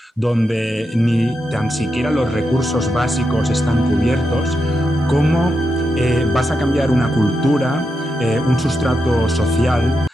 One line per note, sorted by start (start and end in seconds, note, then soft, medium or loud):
0.23 7.57 E2 medium
0.23 10.07 D3 medium
0.23 10.07 E3 medium
0.23 10.07 B3 medium
0.23 10.07 G6 medium
0.58 7.63 B3 medium
0.63 10.07 E4 medium
1.30 10.07 G4 medium
7.62 10.07 E2 medium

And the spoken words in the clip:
donde ni tan siquiera los recursos básicos están cubiertos, ¿cómo eh, vas a cambiar una cultura, eh, un sustrato social